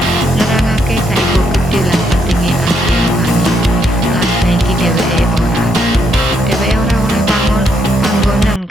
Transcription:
0.01 picked electric bass F1, overdriven electric guitar F2 C3 F3, open hi-hat
0.21 picked electric bass F1, overdriven electric guitar F2 C3, open hi-hat
0.40 picked electric bass F1, overdriven electric guitar F2 C3, snare, open hi-hat
0.58 picked electric bass F1, overdriven electric guitar F2 C3, kick, open hi-hat
0.78 picked electric bass F1, overdriven electric guitar F2 C3, kick, open hi-hat
0.97 picked electric bass A1, overdriven electric guitar F2 C3, open hi-hat
1.16 picked electric bass F1, overdriven electric guitar F2 C3 F3, snare, open hi-hat
1.35 picked electric bass F1, overdriven electric guitar F2 C3, kick, open hi-hat
1.54 picked electric bass F1, overdriven electric guitar F2 C3, kick, open hi-hat
1.73 picked electric bass F1, overdriven electric guitar F2 C3, open hi-hat
1.93 picked electric bass A1, overdriven electric guitar F2 C3, snare, open hi-hat
2.12 picked electric bass F1, overdriven electric guitar F2 C3, kick, open hi-hat
2.31 picked electric bass F1, overdriven electric guitar F2 C3, kick, open hi-hat
2.50 picked electric bass F1, overdriven electric guitar F2 C3, open hi-hat
2.67 picked electric bass F1, overdriven electric guitar F2, snare, open hi-hat
2.71 overdriven electric guitar F2 C3 F3
2.89 picked electric bass A#1, overdriven electric guitar A#2 F3 A#3, kick, open hi-hat
3.07 picked electric bass A#1, overdriven electric guitar A#2 F3, open hi-hat
3.26 picked electric bass A#1, overdriven electric guitar A#2 F3, open hi-hat
3.45 picked electric bass A#1, overdriven electric guitar A#2 F3, snare, open hi-hat
3.64 picked electric bass A#1, overdriven electric guitar A#2 F3, kick, open hi-hat
3.84 picked electric bass A#1, overdriven electric guitar A#2 F3, kick, open hi-hat
4.03 picked electric bass D2, overdriven electric guitar A#2 F3, open hi-hat
4.22 picked electric bass A#1, overdriven electric guitar A#2 F3 A#3, snare, open hi-hat
4.42 picked electric bass A#1, overdriven electric guitar A#2 F3, kick, open hi-hat
4.61 picked electric bass A#1, overdriven electric guitar A#2 F3, kick, open hi-hat
4.79 picked electric bass A#1, overdriven electric guitar A#2 F3, open hi-hat
4.99 picked electric bass D2, overdriven electric guitar A#2 F3, snare, open hi-hat
5.18 picked electric bass A#1, overdriven electric guitar A#2 F3, kick, open hi-hat
5.37 picked electric bass A#1, overdriven electric guitar A#2 F3, kick, open hi-hat
5.56 picked electric bass A#1, overdriven electric guitar A#2 F3, open hi-hat
5.75 picked electric bass A#1, overdriven electric guitar A#2 F3 A#3, snare, open hi-hat
5.94 picked electric bass B1, overdriven electric guitar A#2 F3, kick, open hi-hat
6.13 picked electric bass C2, overdriven electric guitar C3 G3 C4, kick, open hi-hat
6.32 picked electric bass C2, overdriven electric guitar C3 G3, open hi-hat
6.52 picked electric bass C2, overdriven electric guitar C3 G3, snare, open hi-hat
6.71 picked electric bass C2, overdriven electric guitar C3 G3, kick, open hi-hat
6.90 picked electric bass C2, overdriven electric guitar C3 G3, kick, open hi-hat
7.09 picked electric bass E2, overdriven electric guitar C3 G3, open hi-hat
7.28 picked electric bass C2, overdriven electric guitar C3 G3 C4, snare, open hi-hat
7.46 picked electric bass C2, overdriven electric guitar C3 G3, kick, open hi-hat
7.65 picked electric bass C2, overdriven electric guitar C3 G3, kick, open hi-hat
7.84 picked electric bass C2, overdriven electric guitar C3 G3, open hi-hat
8.03 picked electric bass E2, overdriven electric guitar C3 G3, snare, open hi-hat
8.22 picked electric bass C2, overdriven electric guitar C3 G3, kick, open hi-hat
8.42 picked electric bass C2, overdriven electric guitar C3 G3, kick, open hi-hat

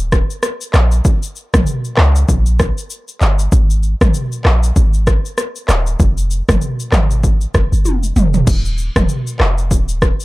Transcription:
Already playing: 808-style bass D#1
0.12 kick, cross-stick, shaker
0.30 shaker
0.43 cross-stick, shaker
0.61 shaker
0.74 808-style bass A#1, cross-stick, clap, shaker
0.92 shaker
1.05 kick, shaker
1.23 shaker
1.36 shaker
1.54 808-style bass A#1, kick, cross-stick, mid tom, shaker
1.67 shaker
1.85 shaker
1.97 808-style bass C#2, cross-stick, clap
2.16 shaker
2.29 808-style bass A#1, kick, shaker
2.46 shaker
2.59 kick, cross-stick, shaker
2.78 shaker
2.90 shaker
3.08 shaker
3.21 808-style bass G1, clap, shaker
3.39 shaker
3.52 808-style bass G#1, kick, shaker
3.70 shaker
3.83 shaker
4.01 808-style bass G#1, kick, cross-stick, mid tom, shaker
4.14 shaker
4.32 shaker
4.45 808-style bass A#1, cross-stick, clap
4.63 shaker
4.76 808-style bass G#1, kick, shaker
4.94 shaker
5.07 kick, cross-stick, shaker
5.25 shaker
5.38 cross-stick, shaker
5.56 shaker
5.69 808-style bass D#1, cross-stick, clap, shaker
5.87 shaker
6.00 808-style bass F1, kick, shaker
6.18 shaker
6.31 shaker
6.49 808-style bass F1, kick, cross-stick, mid tom, shaker
6.62 shaker
6.80 shaker
6.92 808-style bass G#1, cross-stick, clap, mid tom, shaker
7.11 shaker
7.24 kick, shaker
7.41 shaker
7.54 808-style bass F1, kick, cross-stick, shaker
7.72 808-style bass G1, shaker
7.85 808-style bass F1, high tom, shaker
8.03 shaker
8.16 808-style bass F1, mid tom, shaker
8.34 floor tom, shaker
8.47 808-style bass D#1, kick, crash, shaker
8.65 shaker
8.78 shaker
8.96 808-style bass D#1, kick, cross-stick, mid tom, shaker
9.09 shaker
9.27 shaker
9.40 808-style bass F1, cross-stick, clap
9.58 shaker
9.71 808-style bass D#1, kick, shaker
9.89 shaker
10.02 kick, cross-stick, shaker
10.20 shaker

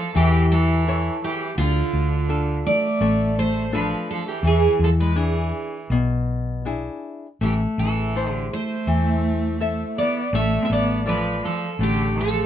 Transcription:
Already playing: cello F3, twelve-string acoustic guitar A4
0.15 fingered electric bass E2, cello E3, nylon-string guitar E3, twelve-string acoustic guitar G4
0.52 cello E3, twelve-string acoustic guitar A4
0.87 nylon-string guitar E4 A4 C#5
1.22 cello E3, twelve-string acoustic guitar G4
1.57 fingered electric bass D2, cello D3, nylon-string guitar D3, twelve-string acoustic guitar F4
1.93 fingered electric bass D2
2.29 nylon-string guitar D4 F4 A4
2.65 cello A3, twelve-string acoustic guitar D5
3.01 fingered electric bass A1, nylon-string guitar A3
3.37 cello A3, twelve-string acoustic guitar C5
3.72 cello F3, nylon-string guitar D4 F4 A4, twelve-string acoustic guitar B4
4.10 cello F3, twelve-string acoustic guitar A4
4.27 cello E3, twelve-string acoustic guitar G4
4.43 fingered electric bass E2, nylon-string guitar E3, cello E3
4.47 twelve-string acoustic guitar G#4
4.79 fingered electric bass E2, cello F3
4.84 twelve-string acoustic guitar A4
4.99 cello G#3, twelve-string acoustic guitar B4
5.16 cello E3, nylon-string guitar D4 E4 G#4, twelve-string acoustic guitar G#4
5.90 fingered electric bass B1, nylon-string guitar B2
6.65 nylon-string guitar D4 E4 G#4
7.41 fingered electric bass A1, cello E3, nylon-string guitar A3, twelve-string acoustic guitar G4
7.78 fingered electric bass A1, cello E3, twelve-string acoustic guitar A4
8.15 nylon-string guitar E4 A4 C5
8.30 cello D3
8.34 twelve-string acoustic guitar G4
8.52 cello A3, twelve-string acoustic guitar C5
8.87 fingered electric bass E2, nylon-string guitar E3
9.60 nylon-string guitar E4 A4 E5
9.97 cello B3, twelve-string acoustic guitar D5
10.33 fingered electric bass A1, nylon-string guitar A3, cello A3, twelve-string acoustic guitar E5
10.63 cello C4, twelve-string acoustic guitar E5
10.69 fingered electric bass A1, cello B3, twelve-string acoustic guitar D5
11.06 cello F3, nylon-string guitar F4 A4 D5, twelve-string acoustic guitar B4
11.42 cello F3, twelve-string acoustic guitar A4
11.79 fingered electric bass A1, cello D3, nylon-string guitar A3
11.83 twelve-string acoustic guitar G4
12.14 cello F3
12.21 twelve-string acoustic guitar A4

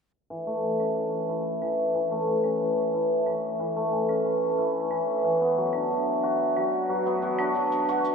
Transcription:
0.14 cabasa
0.30 hammered dulcimer E3, cabasa
0.46 hammered dulcimer A3, cabasa
0.63 hammered dulcimer E3, cabasa
0.80 hammered dulcimer C#4, cabasa, claves
0.96 hammered dulcimer E3, cabasa
1.13 cabasa
1.29 hammered dulcimer E4, cabasa
1.46 cabasa
1.62 hammered dulcimer E3, claves
1.94 hammered dulcimer E3, cabasa
2.11 hammered dulcimer A3, cabasa
2.28 hammered dulcimer E3, cabasa
2.44 hammered dulcimer C#4, cabasa, claves
2.50 cabasa
2.56 cabasa
2.61 hammered dulcimer E3, cabasa
2.66 cabasa
2.72 cabasa
2.77 cabasa
2.94 hammered dulcimer E4, cabasa
3.10 cabasa
3.26 hammered dulcimer E3, cabasa, claves
3.43 cabasa
3.60 hammered dulcimer E3, cabasa
3.76 hammered dulcimer A3, cabasa
3.92 hammered dulcimer E3, cabasa
4.09 hammered dulcimer C#4, cabasa, claves
4.25 hammered dulcimer E3
4.42 cabasa
4.59 hammered dulcimer E4, cabasa
4.75 cabasa
4.91 hammered dulcimer E3, cabasa, claves
5.08 cabasa
5.24 hammered dulcimer E3, cabasa
5.41 hammered dulcimer B3, cabasa
5.57 hammered dulcimer F#3, cabasa
5.73 hammered dulcimer D4, cabasa, claves
5.90 hammered dulcimer F#3, cabasa
5.93 cabasa
5.95 cabasa
5.98 cabasa
6.01 cabasa
6.04 cabasa
6.06 cabasa
6.23 hammered dulcimer F#4, cabasa
6.40 cabasa
6.56 hammered dulcimer F#3, cabasa, claves
6.73 cabasa
6.89 hammered dulcimer F#3
7.06 hammered dulcimer B3, cabasa
7.22 hammered dulcimer F#3, cabasa
7.38 hammered dulcimer D4, cabasa, claves
7.55 hammered dulcimer F#3, cabasa
7.72 cabasa
7.89 hammered dulcimer F#4, cabasa
8.05 cabasa

